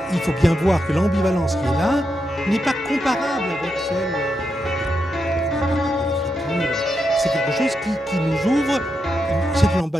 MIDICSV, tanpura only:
0, 0, Header, 1, 2, 480
1, 0, Start_track
1, 0, Tempo, 497100
1, 1591, Time_signature, 4, 2, 24, 8
1, 4944, Tempo, 490196
1, 9531, End_track
2, 0, Start_track
2, 0, Title_t, "Tanpura"
2, 0, Program_c, 0, 104
2, 0, Note_on_c, 0, 37, 63
2, 0, Note_on_c, 0, 44, 58
2, 0, Note_on_c, 0, 49, 57
2, 404, Note_off_c, 0, 49, 0
2, 404, Note_on_c, 0, 49, 56
2, 964, Note_off_c, 0, 37, 0
2, 968, Note_on_c, 0, 37, 59
2, 1592, Note_off_c, 0, 44, 0
2, 1595, Note_on_c, 0, 44, 61
2, 2135, Note_off_c, 0, 49, 0
2, 2135, Note_on_c, 0, 49, 64
2, 2691, Note_off_c, 0, 49, 0
2, 2691, Note_on_c, 0, 49, 62
2, 3223, Note_off_c, 0, 37, 0
2, 3227, Note_on_c, 0, 37, 68
2, 3764, Note_off_c, 0, 44, 0
2, 3768, Note_on_c, 0, 44, 73
2, 4320, Note_off_c, 0, 49, 0
2, 4320, Note_on_c, 0, 49, 61
2, 4859, Note_off_c, 0, 49, 0
2, 4859, Note_on_c, 0, 49, 67
2, 5384, Note_off_c, 0, 37, 0
2, 5388, Note_on_c, 0, 37, 63
2, 5948, Note_off_c, 0, 44, 0
2, 5952, Note_on_c, 0, 44, 66
2, 6501, Note_off_c, 0, 49, 0
2, 6501, Note_on_c, 0, 49, 72
2, 7036, Note_off_c, 0, 49, 0
2, 7036, Note_on_c, 0, 49, 63
2, 7583, Note_off_c, 0, 37, 0
2, 7587, Note_on_c, 0, 37, 70
2, 8121, Note_off_c, 0, 44, 0
2, 8125, Note_on_c, 0, 44, 63
2, 8680, Note_off_c, 0, 49, 0
2, 8680, Note_on_c, 0, 49, 67
2, 9219, Note_off_c, 0, 49, 0
2, 9219, Note_on_c, 0, 49, 63
2, 9531, Note_off_c, 0, 37, 0
2, 9531, Note_off_c, 0, 44, 0
2, 9531, Note_off_c, 0, 49, 0
2, 9531, End_track
0, 0, End_of_file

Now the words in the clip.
il faut bien voir que l'ambivalence qui est là n'est pas comparable avec celle euh, de de, l'écriture. C'est quelque chose qui, nous ouvre, c'est une,